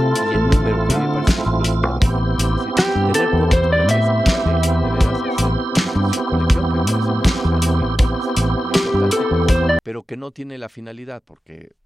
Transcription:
0.00 0.12 C3 medium
0.00 1.97 A3 medium
0.00 1.97 C4 medium
0.00 1.98 E4 medium
0.00 1.99 F4 medium
0.00 1.24 A4 medium
0.16 closed hi-hat medium
0.34 0.91 A1 medium
0.52 kick medium
0.52 closed hi-hat medium
0.89 1.21 D3 medium
0.89 closed hi-hat medium
1.27 kick medium
1.27 snare loud
1.27 closed hi-hat medium
1.46 1.83 A1 medium
1.64 closed hi-hat medium
1.83 1.98 B1 medium
2.00 2.33 A1 loud
2.00 7.94 B3 medium
2.00 7.95 C4 medium
2.00 7.95 E4 medium
2.00 7.96 G4 medium
2.00 kick loud
2.00 closed hi-hat medium
2.38 2.55 A1 medium
2.38 closed hi-hat medium
2.76 3.14 G4 medium
2.76 muted fingered electric bass stroke soft
2.76 snare loud
2.76 closed hi-hat medium
2.95 3.10 G2 medium
3.14 3.51 A4 medium
3.14 closed hi-hat medium
3.33 3.88 E2 medium
3.51 3.71 C5 medium
3.51 kick medium
3.51 closed hi-hat medium
3.72 3.89 D5 medium
3.88 4.20 A2 medium
3.88 5.35 E5 medium
3.88 closed hi-hat medium
4.26 kick medium
4.26 snare loud
4.26 closed hi-hat medium
4.45 4.82 E2 medium
4.63 closed hi-hat medium
4.82 5.14 A1 medium
5.01 kick loud
5.01 closed hi-hat medium
5.38 5.54 A1 medium
5.38 closed hi-hat medium
5.75 muted fingered electric bass stroke soft
5.75 snare loud
5.75 closed hi-hat medium
5.95 6.10 G2 medium
6.13 closed hi-hat medium
6.32 6.87 E2 medium
6.50 kick medium
6.50 closed hi-hat medium
6.87 7.18 A2 medium
6.87 closed hi-hat medium
7.25 kick medium
7.25 snare loud
7.25 closed hi-hat medium
7.44 7.81 E2 medium
7.62 closed hi-hat medium
7.81 8.13 A1 medium
7.98 9.79 B3 medium
7.98 9.79 C4 medium
7.98 9.79 E4 medium
7.98 9.79 G4 medium
7.98 kick medium
7.98 closed hi-hat medium
8.36 8.53 A1 medium
8.36 closed hi-hat medium
8.74 9.11 G4 medium
8.74 muted fingered electric bass stroke soft
8.74 snare loud
8.74 closed hi-hat medium
8.93 9.08 G2 medium
9.11 9.48 A4 medium
9.11 closed hi-hat medium
9.31 9.79 E2 medium
9.48 9.68 C5 medium
9.48 kick medium
9.48 closed hi-hat medium
9.69 9.79 D5 medium

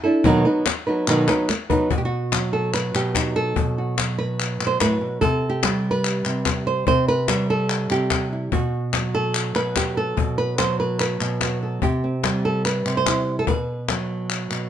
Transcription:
0.04 0.25 D4 soft
0.04 0.24 E4 medium
0.04 0.24 A4 medium
0.24 0.44 B2 medium
0.24 0.45 D#3 medium
0.24 0.45 F#3 medium
0.24 0.45 B3 medium
0.24 0.45 D#4 medium
0.24 0.44 B4 medium
0.24 cajon bass medium
0.45 0.65 F#3 soft
0.45 0.66 B3 soft
0.45 0.66 D#4 medium
0.45 0.65 B4 medium
0.45 cajon slap soft
0.66 muted nylon-string guitar stroke medium
0.66 cajon slap medium
0.66 clap medium
0.87 1.07 F#3 soft
0.87 1.08 B3 soft
0.87 1.07 D#4 soft
0.87 1.07 B4 medium
1.07 1.28 B2 medium
1.07 1.28 D#3 medium
1.07 1.28 F#3 medium
1.07 1.28 B3 medium
1.07 1.28 D#4 medium
1.07 1.27 B4 medium
1.07 clap medium
1.28 1.49 F#3 soft
1.28 1.49 B3 medium
1.28 1.49 D#4 medium
1.28 1.48 B4 medium
1.28 cajon slap medium
1.28 clap medium
1.49 muted nylon-string guitar stroke medium
1.49 cajon slap medium
1.49 clap medium
1.70 1.91 F#3 soft
1.70 1.90 B3 medium
1.70 1.90 D#4 medium
1.70 1.90 B4 medium
1.70 cajon bass medium
1.91 2.93 B2 medium
1.91 1.97 F#4 medium
1.91 cajon bass medium
1.98 2.05 G4 medium
2.05 2.74 F#4 medium
2.12 cajon slap soft
2.32 3.98 F#3 medium
2.32 cajon slap medium
2.32 clap medium
2.53 2.74 A4 medium
2.74 3.36 B4 medium
2.74 clap medium
2.94 3.54 B2 medium
2.94 3.36 G4 medium
2.94 clap medium
3.15 3.54 D#4 soft
3.15 cajon bass medium
3.15 cajon slap medium
3.15 clap medium
3.36 4.18 A4 medium
3.56 4.59 B2 medium
3.56 cajon bass medium
3.78 5.20 F#4 soft
3.98 5.22 F#3 medium
3.98 cajon slap medium
3.98 clap medium
4.18 4.66 B4 medium
4.40 clap medium
4.60 4.81 B2 medium
4.60 clap medium
4.67 4.80 C5 medium
4.81 5.01 A2 medium
4.81 5.21 B4 medium
4.81 cajon slap medium
4.81 clap medium
5.01 5.22 B2 medium
5.21 6.24 C3 medium
5.21 5.90 A4 medium
5.21 cajon bass medium
5.50 6.32 G4 medium
5.63 6.85 G3 medium
5.63 cajon slap medium
5.63 clap medium
5.84 cajon slap soft
5.91 6.66 B4 medium
6.05 clap medium
6.25 6.85 C3 medium
6.25 clap medium
6.46 cajon bass medium
6.46 cajon slap medium
6.46 clap medium
6.67 6.86 C5 medium
6.87 7.89 C3 medium
6.87 7.08 C5 loud
6.87 cajon bass medium
7.08 7.49 B4 medium
7.28 8.50 G3 medium
7.28 cajon slap medium
7.28 clap medium
7.50 8.32 A4 medium
7.70 clap medium
7.90 8.50 C3 medium
7.90 8.32 G4 medium
7.90 cajon slap soft
7.90 clap medium
8.11 cajon bass medium
8.11 cajon slap medium
8.11 clap medium
8.32 8.50 E4 soft
8.52 9.54 B2 medium
8.52 9.56 F#4 medium
8.52 cajon bass medium
8.73 cajon slap soft
8.93 10.57 F#3 medium
8.93 cajon slap medium
8.93 clap medium
9.14 9.55 A4 medium
9.14 cajon slap soft
9.35 clap medium
9.55 10.15 B2 medium
9.55 9.97 B4 medium
9.55 clap medium
9.76 9.97 G4 medium
9.76 cajon bass medium
9.76 cajon slap medium
9.76 clap medium
9.97 10.38 A4 medium
10.17 11.19 B2 medium
10.17 cajon bass medium
10.38 10.58 B4 medium
10.58 11.82 F#3 medium
10.58 10.79 C5 medium
10.58 cajon slap medium
10.58 clap medium
10.80 10.99 B4 medium
11.00 11.62 B4 medium
11.00 clap medium
11.20 11.80 B2 medium
11.20 clap medium
11.41 11.80 F#4 soft
11.41 cajon slap medium
11.41 clap medium
11.62 11.80 A4 soft
11.82 12.84 C3 medium
11.82 12.65 G4 medium
11.82 cajon bass medium
12.03 13.45 C4 soft
12.03 cajon slap soft
12.24 13.45 G3 medium
12.24 cajon slap medium
12.24 clap medium
12.44 12.65 A4 medium
12.44 cajon slap soft
12.65 12.96 B4 medium
12.65 clap medium
12.86 13.45 C3 medium
12.86 cajon slap soft
12.86 clap medium
12.97 13.38 C5 medium
13.06 13.46 E4 soft
13.06 cajon slap medium
13.06 clap medium
13.39 13.48 A4 medium
13.47 14.49 B2 medium
13.47 14.69 B4 medium
13.47 cajon bass medium
13.88 14.69 F#3 medium
13.88 cajon slap medium
13.88 clap medium
14.30 clap medium
14.51 14.69 B2 medium
14.51 clap medium

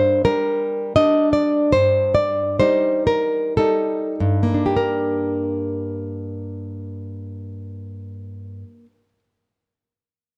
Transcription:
0.00 0.23 G2 medium
0.00 0.23 C5 medium
0.25 0.95 G3 soft
0.25 0.96 D4 soft
0.25 0.94 A#4 medium
0.96 1.71 G3 soft
0.96 1.71 D4 soft
0.96 1.33 D#5 medium
1.33 1.72 D5 medium
1.72 2.57 G2 medium
1.72 2.13 C5 medium
2.15 2.57 D5 medium
2.60 3.57 G3 soft
2.60 3.58 D#4 soft
2.60 3.05 C5 medium
3.07 3.57 A#4 medium
3.57 4.54 G3 soft
3.57 4.74 D#4 soft
3.57 4.15 A4 medium
4.20 8.63 G2 soft
4.43 8.85 A#3 soft
4.54 8.97 D4 soft
4.66 9.08 G4 soft
4.77 9.19 A#4 soft

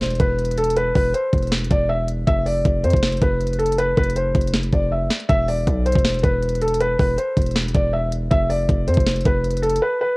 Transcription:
0.00 0.19 E1 loud
0.00 0.18 C5 medium
0.00 snare loud
0.00 closed hi-hat medium
0.06 closed hi-hat medium
0.10 closed hi-hat medium
0.15 closed hi-hat soft
0.20 0.92 E1 loud
0.20 0.55 B4 medium
0.20 kick loud
0.20 closed hi-hat medium
0.39 closed hi-hat soft
0.45 closed hi-hat medium
0.51 closed hi-hat medium
0.58 0.74 A4 medium
0.58 closed hi-hat medium
0.64 closed hi-hat medium
0.70 closed hi-hat medium
0.76 0.93 B4 medium
0.76 closed hi-hat medium
0.95 1.13 E1 loud
0.95 1.12 B4 medium
0.95 kick medium
0.95 open hi-hat medium
1.14 1.50 C5 medium
1.14 closed hi-hat medium
1.33 1.69 E1 loud
1.33 kick medium
1.33 closed hi-hat medium
1.38 closed hi-hat medium
1.43 closed hi-hat medium
1.47 closed hi-hat soft
1.52 snare loud
1.52 closed hi-hat soft
1.58 closed hi-hat medium
1.64 closed hi-hat medium
1.71 2.25 E1 loud
1.71 1.87 D5 medium
1.71 kick loud
1.71 closed hi-hat medium
1.89 2.06 E5 medium
2.08 closed hi-hat medium
2.27 2.64 F1 loud
2.27 2.44 E5 loud
2.27 kick loud
2.27 closed hi-hat medium
2.46 2.82 D5 medium
2.46 open hi-hat medium
2.65 2.85 F1 loud
2.65 kick loud
2.65 closed hi-hat medium
2.84 2.93 F2 loud
2.84 3.20 C5 medium
2.84 closed hi-hat medium
2.90 3.21 F1 loud
2.90 kick loud
2.90 closed hi-hat medium
2.97 closed hi-hat medium
3.03 snare loud
3.03 closed hi-hat medium
3.08 closed hi-hat medium
3.12 closed hi-hat medium
3.17 closed hi-hat soft
3.22 3.94 F1 loud
3.22 3.58 B4 medium
3.22 kick loud
3.22 closed hi-hat medium
3.41 closed hi-hat soft
3.47 closed hi-hat medium
3.53 closed hi-hat medium
3.59 3.76 A4 medium
3.59 closed hi-hat medium
3.66 closed hi-hat medium
3.72 closed hi-hat medium
3.78 3.95 B4 loud
3.78 closed hi-hat medium
3.97 4.33 F1 loud
3.97 4.14 B4 loud
3.97 kick medium
3.97 closed hi-hat soft
3.97 open hi-hat medium
4.03 closed hi-hat medium
4.10 closed hi-hat medium
4.16 4.52 C5 medium
4.16 closed hi-hat medium
4.35 4.71 F1 loud
4.35 kick medium
4.35 closed hi-hat medium
4.41 closed hi-hat medium
4.47 closed hi-hat medium
4.54 snare loud
4.54 closed hi-hat medium
4.63 closed hi-hat medium
4.73 5.09 F1 loud
4.73 4.90 D5 medium
4.73 kick loud
4.73 closed hi-hat medium
4.92 5.08 E5 medium
5.10 snare loud
5.10 closed hi-hat medium
5.20 closed hi-hat soft
5.29 5.66 E1 loud
5.29 5.46 E5 loud
5.29 kick loud
5.29 closed hi-hat medium
5.48 5.84 D5 medium
5.48 open hi-hat medium
5.67 5.94 B1 loud
5.67 kick medium
5.67 closed hi-hat medium
5.86 6.21 C5 medium
5.86 closed hi-hat medium
5.92 6.23 E1 loud
5.92 kick loud
5.92 closed hi-hat medium
5.99 closed hi-hat medium
6.05 snare loud
6.05 closed hi-hat medium
6.10 closed hi-hat medium
6.14 closed hi-hat medium
6.19 closed hi-hat soft
6.23 6.96 E1 loud
6.23 6.59 B4 medium
6.23 kick loud
6.23 closed hi-hat medium
6.43 closed hi-hat soft
6.49 closed hi-hat medium
6.55 closed hi-hat medium
6.61 6.78 A4 medium
6.61 closed hi-hat medium
6.68 closed hi-hat medium
6.74 closed hi-hat medium
6.80 6.97 B4 loud
6.80 closed hi-hat medium
6.99 7.17 E1 loud
6.99 7.16 B4 medium
6.99 kick medium
6.99 open hi-hat medium
7.18 7.53 C5 medium
7.18 closed hi-hat medium
7.37 7.73 E1 loud
7.37 kick medium
7.37 closed hi-hat medium
7.42 closed hi-hat medium
7.46 closed hi-hat medium
7.51 closed hi-hat soft
7.56 snare loud
7.56 closed hi-hat soft
7.62 closed hi-hat medium
7.68 closed hi-hat medium
7.75 8.29 E1 loud
7.75 7.91 D5 medium
7.75 kick loud
7.75 closed hi-hat medium
7.93 8.10 E5 medium
8.12 closed hi-hat medium
8.31 8.67 F1 loud
8.31 8.47 E5 loud
8.31 kick loud
8.31 closed hi-hat medium
8.50 8.85 D5 medium
8.50 open hi-hat medium
8.69 8.89 F1 loud
8.69 kick medium
8.69 closed hi-hat medium
8.88 8.97 F2 loud
8.88 9.23 C5 medium
8.88 closed hi-hat medium
8.94 9.24 F1 loud
8.94 kick loud
8.94 closed hi-hat medium
9.00 closed hi-hat medium
9.07 snare loud
9.07 closed hi-hat medium
9.11 closed hi-hat medium
9.16 closed hi-hat medium
9.21 closed hi-hat soft
9.25 9.80 F1 loud
9.25 9.61 B4 medium
9.25 kick loud
9.25 closed hi-hat medium
9.44 closed hi-hat soft
9.51 closed hi-hat medium
9.57 closed hi-hat medium
9.62 9.79 A4 medium
9.62 closed hi-hat medium
9.70 closed hi-hat medium
9.76 closed hi-hat medium
9.82 9.99 B4 loud
10.01 10.16 B4 loud

